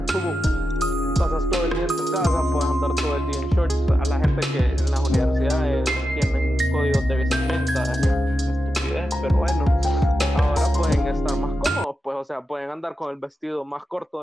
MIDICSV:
0, 0, Header, 1, 7, 480
1, 0, Start_track
1, 0, Tempo, 722892
1, 1493, Time_signature, 4, 2, 24, 8
1, 7862, End_track
2, 0, Start_track
2, 0, Title_t, "Synth bell"
2, 0, Program_c, 0, 98
2, 65, Note_on_c, 0, 89, 105
2, 543, Note_on_c, 0, 87, 96
2, 553, Note_off_c, 0, 89, 0
2, 991, Note_off_c, 0, 87, 0
2, 1261, Note_on_c, 0, 87, 100
2, 1481, Note_off_c, 0, 87, 0
2, 1505, Note_on_c, 0, 84, 98
2, 2192, Note_off_c, 0, 84, 0
2, 3904, Note_on_c, 0, 96, 104
2, 4352, Note_off_c, 0, 96, 0
2, 4383, Note_on_c, 0, 94, 103
2, 4863, Note_on_c, 0, 91, 89
2, 4872, Note_off_c, 0, 94, 0
2, 5103, Note_on_c, 0, 92, 81
2, 5105, Note_off_c, 0, 91, 0
2, 6511, Note_off_c, 0, 92, 0
2, 7745, Note_on_c, 0, 89, 107
2, 7862, Note_off_c, 0, 89, 0
2, 7862, End_track
3, 0, Start_track
3, 0, Title_t, "Felt piano"
3, 0, Program_c, 1, 0
3, 0, Control_c, 1, 64, 127
3, 0, Note_on_c, 1, 51, 82
3, 0, Note_on_c, 1, 61, 77
3, 0, Note_on_c, 1, 68, 74
3, 0, Note_on_c, 1, 77, 90
3, 1452, Note_off_c, 1, 51, 0
3, 1462, Note_off_c, 1, 61, 0
3, 1462, Note_on_c, 1, 49, 67
3, 1473, Note_off_c, 1, 68, 0
3, 1484, Note_off_c, 1, 77, 0
3, 1484, Note_on_c, 1, 60, 64
3, 1500, Control_c, 1, 64, 0
3, 1504, Note_on_c, 1, 65, 63
3, 1526, Note_on_c, 1, 75, 76
3, 1599, Control_c, 1, 64, 127
3, 3370, Note_off_c, 1, 49, 0
3, 3382, Note_off_c, 1, 60, 0
3, 3383, Note_on_c, 1, 48, 83
3, 3392, Note_off_c, 1, 65, 0
3, 3403, Note_off_c, 1, 75, 0
3, 3404, Note_on_c, 1, 60, 78
3, 3421, Control_c, 1, 64, 0
3, 3425, Note_on_c, 1, 70, 75
3, 3446, Note_on_c, 1, 75, 86
3, 3553, Control_c, 1, 64, 127
3, 4811, Note_off_c, 1, 48, 0
3, 4822, Note_off_c, 1, 60, 0
3, 4832, Note_off_c, 1, 70, 0
3, 4839, Note_on_c, 1, 48, 50
3, 4843, Note_off_c, 1, 75, 0
3, 4850, Note_on_c, 1, 60, 43
3, 4860, Note_on_c, 1, 70, 43
3, 4871, Note_on_c, 1, 76, 40
3, 4905, Note_off_c, 1, 76, 0
3, 4914, Note_on_c, 1, 77, 53
3, 5304, Note_on_c, 1, 49, 70
3, 5325, Note_on_c, 1, 56, 60
3, 5326, Note_off_c, 1, 48, 0
3, 5331, Note_off_c, 1, 60, 0
3, 5336, Note_off_c, 1, 70, 0
3, 5342, Control_c, 1, 64, 0
3, 5347, Note_on_c, 1, 72, 67
3, 5357, Note_off_c, 1, 77, 0
3, 5367, Note_on_c, 1, 77, 76
3, 5469, Control_c, 1, 64, 127
3, 6056, Note_on_c, 1, 82, 69
3, 6278, Note_off_c, 1, 82, 0
3, 6295, Note_on_c, 1, 80, 72
3, 6405, Note_off_c, 1, 80, 0
3, 6406, Note_off_c, 1, 77, 0
3, 6416, Note_on_c, 1, 77, 71
3, 6526, Note_off_c, 1, 77, 0
3, 6536, Note_on_c, 1, 79, 72
3, 6646, Note_off_c, 1, 79, 0
3, 6656, Note_on_c, 1, 77, 74
3, 6766, Note_off_c, 1, 77, 0
3, 6778, Note_on_c, 1, 73, 72
3, 6778, Note_on_c, 1, 80, 63
3, 6972, Note_off_c, 1, 49, 0
3, 6982, Note_off_c, 1, 56, 0
3, 6993, Note_off_c, 1, 72, 0
3, 6999, Note_off_c, 1, 73, 0
3, 7003, Note_off_c, 1, 80, 0
3, 7016, Note_on_c, 1, 77, 72
3, 7017, Note_on_c, 1, 82, 72
3, 7129, Note_off_c, 1, 82, 0
3, 7138, Note_on_c, 1, 84, 71
3, 7225, Note_on_c, 1, 51, 82
3, 7238, Note_off_c, 1, 77, 0
3, 7246, Note_on_c, 1, 61, 74
3, 7260, Control_c, 1, 64, 0
3, 7268, Note_on_c, 1, 68, 78
3, 7288, Note_on_c, 1, 77, 94
3, 7357, Control_c, 1, 64, 127
3, 7363, Note_off_c, 1, 84, 0
3, 7862, Note_off_c, 1, 51, 0
3, 7862, Note_off_c, 1, 61, 0
3, 7862, Note_off_c, 1, 68, 0
3, 7862, Note_off_c, 1, 77, 0
3, 7862, End_track
4, 0, Start_track
4, 0, Title_t, "Synth pluck"
4, 0, Program_c, 2, 84
4, 294, Note_on_c, 2, 63, 68
4, 1010, Note_on_c, 2, 65, 68
4, 1169, Note_on_c, 2, 68, 53
4, 1320, Note_on_c, 2, 70, 54
4, 1540, Note_off_c, 2, 63, 0
4, 1705, Note_off_c, 2, 65, 0
4, 1844, Note_off_c, 2, 68, 0
4, 1980, Note_off_c, 2, 70, 0
4, 2454, Note_on_c, 2, 68, 65
4, 3627, Note_off_c, 2, 68, 0
4, 3653, Note_on_c, 2, 67, 76
4, 3806, Note_on_c, 2, 70, 53
4, 3960, Note_on_c, 2, 72, 54
4, 4900, Note_off_c, 2, 67, 0
4, 5036, Note_off_c, 2, 70, 0
4, 5173, Note_off_c, 2, 72, 0
4, 5333, Note_on_c, 2, 68, 80
4, 6580, Note_off_c, 2, 68, 0
4, 7014, Note_on_c, 2, 70, 72
4, 7467, Note_off_c, 2, 70, 0
4, 7862, End_track
5, 0, Start_track
5, 0, Title_t, "Ambient pad"
5, 0, Program_c, 3, 92
5, 0, Note_on_c, 3, 51, 87
5, 0, Note_on_c, 3, 61, 81
5, 0, Note_on_c, 3, 65, 94
5, 0, Note_on_c, 3, 68, 94
5, 1473, Note_off_c, 3, 51, 0
5, 1473, Note_off_c, 3, 61, 0
5, 1473, Note_off_c, 3, 68, 0
5, 1494, Note_on_c, 3, 60, 80
5, 1494, Note_on_c, 3, 63, 80
5, 1495, Note_on_c, 3, 49, 85
5, 3386, Note_off_c, 3, 65, 0
5, 3394, Note_off_c, 3, 49, 0
5, 3394, Note_off_c, 3, 60, 0
5, 3414, Note_on_c, 3, 48, 87
5, 3414, Note_on_c, 3, 58, 80
5, 5307, Note_off_c, 3, 63, 0
5, 5314, Note_off_c, 3, 48, 0
5, 5314, Note_off_c, 3, 58, 0
5, 5333, Note_on_c, 3, 56, 76
5, 5333, Note_on_c, 3, 65, 96
5, 5334, Note_on_c, 3, 49, 82
5, 5334, Note_on_c, 3, 61, 78
5, 7233, Note_off_c, 3, 65, 0
5, 7234, Note_off_c, 3, 49, 0
5, 7234, Note_off_c, 3, 56, 0
5, 7234, Note_off_c, 3, 61, 0
5, 7253, Note_on_c, 3, 68, 95
5, 7254, Note_on_c, 3, 51, 84
5, 7254, Note_on_c, 3, 61, 76
5, 7254, Note_on_c, 3, 65, 78
5, 7862, Note_off_c, 3, 51, 0
5, 7862, Note_off_c, 3, 61, 0
5, 7862, Note_off_c, 3, 65, 0
5, 7862, Note_off_c, 3, 68, 0
5, 7862, End_track
6, 0, Start_track
6, 0, Title_t, "808-style bass"
6, 0, Program_c, 4, 38
6, 55, Note_on_c, 4, 43, 99
6, 282, Note_off_c, 4, 43, 0
6, 293, Note_on_c, 4, 27, 101
6, 754, Note_off_c, 4, 27, 0
6, 771, Note_on_c, 4, 27, 99
6, 1233, Note_off_c, 4, 27, 0
6, 1493, Note_on_c, 4, 37, 107
6, 2306, Note_off_c, 4, 37, 0
6, 2334, Note_on_c, 4, 37, 95
6, 2564, Note_off_c, 4, 37, 0
6, 2578, Note_on_c, 4, 37, 105
6, 2806, Note_off_c, 4, 37, 0
6, 2814, Note_on_c, 4, 49, 103
6, 3044, Note_off_c, 4, 49, 0
6, 3050, Note_on_c, 4, 37, 95
6, 3166, Note_off_c, 4, 37, 0
6, 3173, Note_on_c, 4, 37, 104
6, 3403, Note_off_c, 4, 37, 0
6, 3414, Note_on_c, 4, 36, 97
6, 4107, Note_off_c, 4, 36, 0
6, 4133, Note_on_c, 4, 36, 105
6, 4374, Note_on_c, 4, 39, 102
6, 4384, Note_off_c, 4, 36, 0
6, 4601, Note_off_c, 4, 39, 0
6, 4611, Note_on_c, 4, 36, 104
6, 4975, Note_on_c, 4, 39, 97
6, 4985, Note_off_c, 4, 36, 0
6, 5154, Note_on_c, 4, 36, 97
6, 5164, Note_off_c, 4, 39, 0
6, 5324, Note_off_c, 4, 36, 0
6, 5333, Note_on_c, 4, 37, 101
6, 6146, Note_off_c, 4, 37, 0
6, 6174, Note_on_c, 4, 37, 93
6, 6404, Note_off_c, 4, 37, 0
6, 6418, Note_on_c, 4, 37, 93
6, 6646, Note_off_c, 4, 37, 0
6, 6654, Note_on_c, 4, 37, 97
6, 6884, Note_off_c, 4, 37, 0
6, 6889, Note_on_c, 4, 37, 94
6, 7006, Note_off_c, 4, 37, 0
6, 7014, Note_on_c, 4, 37, 106
6, 7244, Note_off_c, 4, 37, 0
6, 7253, Note_on_c, 4, 27, 101
6, 7735, Note_on_c, 4, 43, 98
6, 7744, Note_off_c, 4, 27, 0
6, 7862, Note_off_c, 4, 43, 0
6, 7862, End_track
7, 0, Start_track
7, 0, Title_t, "Drums"
7, 51, Note_on_c, 9, 42, 69
7, 59, Note_on_c, 9, 38, 100
7, 117, Note_off_c, 9, 42, 0
7, 126, Note_off_c, 9, 38, 0
7, 290, Note_on_c, 9, 42, 76
7, 292, Note_on_c, 9, 36, 88
7, 356, Note_off_c, 9, 42, 0
7, 359, Note_off_c, 9, 36, 0
7, 537, Note_on_c, 9, 42, 69
7, 604, Note_off_c, 9, 42, 0
7, 768, Note_on_c, 9, 42, 69
7, 770, Note_on_c, 9, 36, 87
7, 834, Note_off_c, 9, 42, 0
7, 837, Note_off_c, 9, 36, 0
7, 1015, Note_on_c, 9, 42, 67
7, 1018, Note_on_c, 9, 38, 110
7, 1081, Note_off_c, 9, 42, 0
7, 1084, Note_off_c, 9, 38, 0
7, 1138, Note_on_c, 9, 37, 105
7, 1205, Note_off_c, 9, 37, 0
7, 1254, Note_on_c, 9, 42, 53
7, 1312, Note_off_c, 9, 42, 0
7, 1312, Note_on_c, 9, 42, 51
7, 1372, Note_off_c, 9, 42, 0
7, 1372, Note_on_c, 9, 42, 49
7, 1433, Note_off_c, 9, 42, 0
7, 1433, Note_on_c, 9, 42, 49
7, 1490, Note_off_c, 9, 42, 0
7, 1490, Note_on_c, 9, 42, 70
7, 1493, Note_on_c, 9, 36, 111
7, 1557, Note_off_c, 9, 42, 0
7, 1559, Note_off_c, 9, 36, 0
7, 1733, Note_on_c, 9, 42, 73
7, 1799, Note_off_c, 9, 42, 0
7, 1971, Note_on_c, 9, 42, 69
7, 1979, Note_on_c, 9, 38, 97
7, 2037, Note_off_c, 9, 42, 0
7, 2046, Note_off_c, 9, 38, 0
7, 2210, Note_on_c, 9, 42, 73
7, 2277, Note_off_c, 9, 42, 0
7, 2334, Note_on_c, 9, 36, 88
7, 2400, Note_off_c, 9, 36, 0
7, 2457, Note_on_c, 9, 42, 71
7, 2523, Note_off_c, 9, 42, 0
7, 2577, Note_on_c, 9, 36, 87
7, 2644, Note_off_c, 9, 36, 0
7, 2688, Note_on_c, 9, 42, 66
7, 2755, Note_off_c, 9, 42, 0
7, 2814, Note_on_c, 9, 36, 89
7, 2818, Note_on_c, 9, 37, 65
7, 2880, Note_off_c, 9, 36, 0
7, 2885, Note_off_c, 9, 37, 0
7, 2935, Note_on_c, 9, 42, 63
7, 2938, Note_on_c, 9, 38, 115
7, 3001, Note_off_c, 9, 42, 0
7, 3004, Note_off_c, 9, 38, 0
7, 3049, Note_on_c, 9, 36, 92
7, 3115, Note_off_c, 9, 36, 0
7, 3174, Note_on_c, 9, 42, 49
7, 3234, Note_off_c, 9, 42, 0
7, 3234, Note_on_c, 9, 42, 48
7, 3293, Note_off_c, 9, 42, 0
7, 3293, Note_on_c, 9, 42, 53
7, 3353, Note_off_c, 9, 42, 0
7, 3353, Note_on_c, 9, 42, 53
7, 3412, Note_off_c, 9, 42, 0
7, 3412, Note_on_c, 9, 42, 68
7, 3413, Note_on_c, 9, 36, 118
7, 3479, Note_off_c, 9, 36, 0
7, 3479, Note_off_c, 9, 42, 0
7, 3653, Note_on_c, 9, 42, 74
7, 3719, Note_off_c, 9, 42, 0
7, 3890, Note_on_c, 9, 42, 71
7, 3898, Note_on_c, 9, 38, 98
7, 3956, Note_off_c, 9, 42, 0
7, 3965, Note_off_c, 9, 38, 0
7, 4128, Note_on_c, 9, 42, 78
7, 4132, Note_on_c, 9, 36, 89
7, 4194, Note_off_c, 9, 42, 0
7, 4198, Note_off_c, 9, 36, 0
7, 4375, Note_on_c, 9, 42, 69
7, 4442, Note_off_c, 9, 42, 0
7, 4607, Note_on_c, 9, 42, 67
7, 4610, Note_on_c, 9, 36, 86
7, 4673, Note_off_c, 9, 42, 0
7, 4677, Note_off_c, 9, 36, 0
7, 4854, Note_on_c, 9, 42, 68
7, 4857, Note_on_c, 9, 38, 116
7, 4920, Note_off_c, 9, 42, 0
7, 4923, Note_off_c, 9, 38, 0
7, 4977, Note_on_c, 9, 37, 105
7, 5043, Note_off_c, 9, 37, 0
7, 5091, Note_on_c, 9, 42, 51
7, 5152, Note_off_c, 9, 42, 0
7, 5152, Note_on_c, 9, 42, 52
7, 5212, Note_off_c, 9, 42, 0
7, 5212, Note_on_c, 9, 42, 50
7, 5272, Note_off_c, 9, 42, 0
7, 5272, Note_on_c, 9, 42, 49
7, 5331, Note_off_c, 9, 42, 0
7, 5331, Note_on_c, 9, 42, 69
7, 5333, Note_on_c, 9, 36, 116
7, 5398, Note_off_c, 9, 42, 0
7, 5399, Note_off_c, 9, 36, 0
7, 5571, Note_on_c, 9, 42, 70
7, 5637, Note_off_c, 9, 42, 0
7, 5809, Note_on_c, 9, 42, 71
7, 5818, Note_on_c, 9, 38, 102
7, 5876, Note_off_c, 9, 42, 0
7, 5884, Note_off_c, 9, 38, 0
7, 6048, Note_on_c, 9, 42, 73
7, 6114, Note_off_c, 9, 42, 0
7, 6174, Note_on_c, 9, 36, 93
7, 6240, Note_off_c, 9, 36, 0
7, 6295, Note_on_c, 9, 42, 67
7, 6361, Note_off_c, 9, 42, 0
7, 6417, Note_on_c, 9, 36, 88
7, 6484, Note_off_c, 9, 36, 0
7, 6526, Note_on_c, 9, 42, 66
7, 6593, Note_off_c, 9, 42, 0
7, 6653, Note_on_c, 9, 36, 92
7, 6720, Note_off_c, 9, 36, 0
7, 6773, Note_on_c, 9, 42, 65
7, 6776, Note_on_c, 9, 38, 113
7, 6839, Note_off_c, 9, 42, 0
7, 6842, Note_off_c, 9, 38, 0
7, 6888, Note_on_c, 9, 36, 92
7, 6898, Note_on_c, 9, 37, 99
7, 6955, Note_off_c, 9, 36, 0
7, 6964, Note_off_c, 9, 37, 0
7, 7012, Note_on_c, 9, 42, 51
7, 7015, Note_on_c, 9, 46, 66
7, 7072, Note_off_c, 9, 42, 0
7, 7072, Note_on_c, 9, 42, 51
7, 7081, Note_off_c, 9, 46, 0
7, 7133, Note_off_c, 9, 42, 0
7, 7133, Note_on_c, 9, 42, 53
7, 7193, Note_off_c, 9, 42, 0
7, 7193, Note_on_c, 9, 42, 54
7, 7252, Note_off_c, 9, 42, 0
7, 7252, Note_on_c, 9, 42, 71
7, 7253, Note_on_c, 9, 36, 122
7, 7318, Note_off_c, 9, 42, 0
7, 7320, Note_off_c, 9, 36, 0
7, 7493, Note_on_c, 9, 42, 70
7, 7559, Note_off_c, 9, 42, 0
7, 7732, Note_on_c, 9, 42, 71
7, 7740, Note_on_c, 9, 38, 98
7, 7798, Note_off_c, 9, 42, 0
7, 7806, Note_off_c, 9, 38, 0
7, 7862, End_track
0, 0, End_of_file